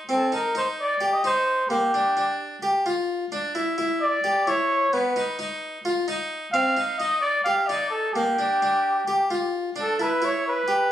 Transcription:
0.09 harpsichord C4, trumpet A4
0.32 harpsichord D#4, trumpet A#4
0.55 harpsichord D#4, trumpet C5
0.80 trumpet D5
1.01 harpsichord G4
1.13 trumpet D#5
1.24 harpsichord D#4, trumpet C5
1.69 harpsichord A#3, trumpet G4
1.94 harpsichord D4
2.17 harpsichord D4
2.63 harpsichord G4
2.86 harpsichord F4
3.32 harpsichord D4
3.55 harpsichord E4
3.78 harpsichord E4
4.01 trumpet D5
4.24 harpsichord G4
4.47 harpsichord E4, trumpet C#5
4.93 harpsichord B3, trumpet B4
5.16 harpsichord D#4
5.39 harpsichord D#4
5.85 harpsichord F4
6.08 harpsichord D#4
6.52 harpsichord C4, trumpet F5
6.77 harpsichord D#4
6.99 harpsichord D#4, trumpet D#5
7.21 trumpet D5
7.44 harpsichord G4, trumpet F5
7.67 harpsichord D#4, trumpet D5
7.90 trumpet A4
8.14 harpsichord A#3, trumpet G4
8.39 harpsichord D4
8.62 harpsichord D4
9.08 harpsichord G4
9.31 harpsichord F4
9.76 harpsichord D4, trumpet A4
10.00 harpsichord E4, trumpet B4
10.22 harpsichord E4, trumpet C#5
10.47 trumpet B4
10.68 harpsichord G4

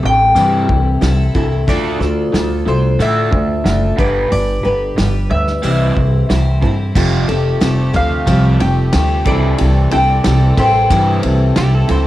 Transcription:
Already playing: twelve-string acoustic guitar G3 C4 E4 A4
0.03 upright bass A1, overdriven electric guitar C3 E3, mandolin G5
0.35 upright bass G2, overdriven electric guitar C3 E3 G3, twelve-string acoustic guitar C3 E3 G3 C4 E4 A4, open hi-hat
0.68 upright bass C2, overdriven electric guitar C3 E3, kick
1.01 upright bass C2, overdriven electric guitar C3 E3, twelve-string acoustic guitar G3 C4 E4 A4, snare, open hi-hat
1.35 upright bass C2, overdriven electric guitar C3 E3, twelve-string acoustic guitar G3 C4 E4 A4, kick
1.67 upright bass D2, overdriven electric guitar D3 A3 D4, twelve-string acoustic guitar D3 A3 D4 F4 A4, mandolin D5, kick, open hi-hat
1.99 upright bass D2, overdriven electric guitar D3 A3, twelve-string acoustic guitar D4 F4 A4, snare
2.32 upright bass D2, overdriven electric guitar D3 A3, twelve-string acoustic guitar A3 D4 F4 A4, snare, open hi-hat
2.66 upright bass C2, overdriven electric guitar D3 A3, twelve-string acoustic guitar D4 F4 A4, mandolin C5
2.99 upright bass A2, overdriven electric guitar D3 A3 D4, twelve-string acoustic guitar D3 A3 D4 F4 A4, mandolin E5, open hi-hat
3.31 upright bass D2, overdriven electric guitar D3 A3, kick
3.64 upright bass F#1, overdriven electric guitar D3 A3, twelve-string acoustic guitar A3 D4 F4 A4, snare, open hi-hat
3.97 upright bass G1, overdriven electric guitar G2 D3 G3, twelve-string acoustic guitar G3 D4 G4 B4, mandolin D5, kick
4.30 upright bass G1, overdriven electric guitar G2 D3, mandolin D5, open hi-hat
4.63 upright bass G1, overdriven electric guitar G2 D3, twelve-string acoustic guitar D4 G4 B4
4.97 upright bass G1, overdriven electric guitar G2 D3, twelve-string acoustic guitar G3 D4 G4 B4, snare, open hi-hat
5.30 upright bass D2, overdriven electric guitar G2 D3, mandolin E5
5.47 snare
5.62 upright bass C2, overdriven electric guitar C3 E3 G3, twelve-string acoustic guitar C3 E3 G3 C4 E4 C5, open hi-hat
5.95 upright bass C2, overdriven electric guitar C3 E3, kick
6.29 upright bass C2, overdriven electric guitar C3 E3, twelve-string acoustic guitar G3 C4 E4 C5, snare, open hi-hat
6.62 upright bass G2, overdriven electric guitar C3 E3, twelve-string acoustic guitar G3 C4 E4 C5, kick
6.95 upright bass F1, overdriven electric guitar F2 C3 F3, twelve-string acoustic guitar F3 G3 C4 G4 A4, accordion F3 A3 G4, kick, crash
7.28 upright bass F1, overdriven electric guitar F2 C3, twelve-string acoustic guitar C4 G4 A4, ride
7.61 upright bass F1, overdriven electric guitar F2 C3, twelve-string acoustic guitar G3 C4 G4 A4, snare, ride
7.93 upright bass D2, overdriven electric guitar F2 C3, twelve-string acoustic guitar C4 G4 A4, mandolin F5, kick, ride
8.26 upright bass C2, overdriven electric guitar F2 C3 F3, twelve-string acoustic guitar F3 G3 C4 G4 A4, kick, ride
8.59 upright bass F1, overdriven electric guitar F2 C3, mandolin G5, ride
8.93 upright bass D2, overdriven electric guitar F2 C3, twelve-string acoustic guitar G3 C4 G4 A4, snare, ride
9.25 upright bass C2, overdriven electric guitar C3 E3 G3, twelve-string acoustic guitar C3 E3 G3 C4 E4 A4, accordion E3 C4 A4, mandolin D5, kick, ride
9.58 upright bass C2, overdriven electric guitar C3 E3, ride
9.91 upright bass C2, overdriven electric guitar C3 E3, twelve-string acoustic guitar G3 C4 E4 A4, mandolin G5, ride
10.10 mandolin D5
10.24 upright bass C2, overdriven electric guitar C3 E3, twelve-string acoustic guitar G3 C4 E4 A4, snare, ride
10.57 upright bass A1, overdriven electric guitar C3 E3, twelve-string acoustic guitar G3 C4 E4 A4, mandolin G4 C5, kick, ride
10.90 upright bass G2, twelve-string acoustic guitar C3 E3 G3 C4 E4 A4, overdriven electric guitar C3 E3 G3, kick, ride
11.23 upright bass C2, overdriven electric guitar C3 E3, ride
11.56 upright bass C2, overdriven electric guitar C3 E3, twelve-string acoustic guitar G3 C4 E4 A4, pedal steel guitar G4, snare, ride
11.75 pedal steel guitar A4
11.88 upright bass C#2, overdriven electric guitar C3 E3, twelve-string acoustic guitar G3 C4 E4 A4, pedal steel guitar C5, ride

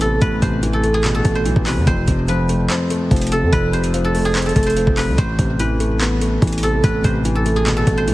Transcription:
Already playing: 808-style bass A1, grand piano A2 E3 A3 B3, guzheng B4
0.00 grand piano C3, guzheng A4, closed hi-hat
0.21 808-style bass A1, grand piano A2, guzheng B4, kick, closed hi-hat
0.42 808-style bass A1, grand piano C3, guzheng C5, kick, closed hi-hat
0.63 grand piano E3, closed hi-hat
0.73 guzheng A4
0.83 grand piano A3, closed hi-hat
0.94 guzheng G#4
1.04 grand piano B2, clap, closed hi-hat
1.15 guzheng A4
1.25 808-style bass A1, grand piano A3, kick, closed hi-hat
1.35 guzheng C5
1.45 808-style bass B1, grand piano E3, closed hi-hat
1.56 808-style bass A1, kick
1.66 grand piano C3, guzheng B4, clap, open hi-hat
1.77 808-style bass E2
1.87 808-style bass F1, grand piano F2, guzheng C5, kick, closed hi-hat
2.08 808-style bass F1, grand piano C3, kick, closed hi-hat
2.28 grand piano F3, guzheng B4, closed hi-hat
2.49 grand piano A3, closed hi-hat
2.70 grand piano C4, clap, closed hi-hat
2.90 grand piano A3, closed hi-hat
3.11 808-style bass F1, grand piano F3, kick, closed hi-hat
3.16 closed hi-hat
3.21 closed hi-hat
3.27 closed hi-hat
3.32 grand piano C3, guzheng A4, closed hi-hat
3.42 808-style bass F2
3.52 808-style bass F1, grand piano F2, guzheng B4, kick, closed hi-hat
3.73 grand piano C3, guzheng C5, closed hi-hat
3.84 closed hi-hat
3.94 grand piano F3, closed hi-hat
4.04 guzheng A4
4.15 grand piano A3, open hi-hat
4.25 guzheng G#4
4.35 grand piano C4, clap, closed hi-hat
4.42 guzheng A4, closed hi-hat
4.49 closed hi-hat
4.56 808-style bass F1, grand piano A3, kick, closed hi-hat
4.63 guzheng C5, closed hi-hat
4.70 closed hi-hat
4.77 grand piano F3, closed hi-hat
4.87 808-style bass F1, kick
4.97 grand piano C3, guzheng B4, clap, open hi-hat
5.08 808-style bass C2
5.18 808-style bass A1, grand piano A2, guzheng C5, kick, closed hi-hat
5.39 808-style bass A1, grand piano C3, kick, closed hi-hat
5.59 grand piano E3, guzheng B4, closed hi-hat
5.80 grand piano A3, closed hi-hat
6.01 grand piano B3, clap, closed hi-hat
6.21 grand piano A3, closed hi-hat
6.42 808-style bass A1, grand piano E3, kick, closed hi-hat
6.47 closed hi-hat
6.53 closed hi-hat
6.58 closed hi-hat
6.63 grand piano C3, guzheng A4, closed hi-hat
6.84 808-style bass A1, grand piano A2, guzheng B4, kick, closed hi-hat
7.04 808-style bass A1, grand piano C3, guzheng C5, kick, closed hi-hat
7.25 grand piano E3, closed hi-hat
7.35 guzheng A4
7.46 grand piano A3, closed hi-hat
7.56 guzheng G#4
7.66 grand piano B2, clap, closed hi-hat
7.77 guzheng A4
7.87 808-style bass A1, grand piano A3, kick, closed hi-hat
7.98 guzheng C5
8.08 808-style bass B1, grand piano E3, closed hi-hat

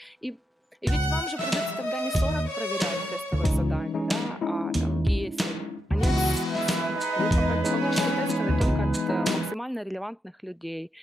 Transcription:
0.87 fretless electric bass C#2, violin section F#5 F#6, kick, closed hi-hat
1.39 violin section E5 E6, snare
1.52 snare, closed hi-hat
1.84 violin section D#5 D#6
2.15 fretless electric bass D#2, kick, closed hi-hat
2.48 violin section C#5 C#6
2.80 snare, closed hi-hat
3.32 fretless electric bass D2
3.43 fretless electric bass C#2, tine electric piano E3 G#3 C#4 D#4, kick, closed hi-hat
3.94 tine electric piano E3 G#3 C#4 D#4
4.10 snare, closed hi-hat
4.41 tine electric piano G#3 C#4 D#4 E4
4.74 fretless electric bass D#2, closed hi-hat
5.07 kick
5.38 snare, closed hi-hat
5.90 fretless electric bass D2
6.02 fretless electric bass C#2, horn section E3 G#4 B4, tine electric piano E3 G#3 B3 E4, violin section F#4 F#5, kick, closed hi-hat, crash
6.36 shaker
6.54 violin section E4 E5, snare
6.68 snare, closed hi-hat, tambourine
6.99 violin section D#4 D#5, shaker
7.19 tine electric piano E3 G#3 B3 D#4
7.31 fretless electric bass E2, kick, closed hi-hat
7.64 tine electric piano E3 G#3 B3 D#4, violin section C#4 C#5, shaker
7.96 snare, closed hi-hat, tambourine
8.29 tine electric piano E3 G#3 B3 D#4, shaker
8.48 fretless electric bass D2
8.60 fretless electric bass C#2, tine electric piano E3 G#3 B3 D#4, kick, closed hi-hat
8.94 shaker
9.08 tine electric piano E3 G#3 B3 D#4
9.26 snare, closed hi-hat, tambourine

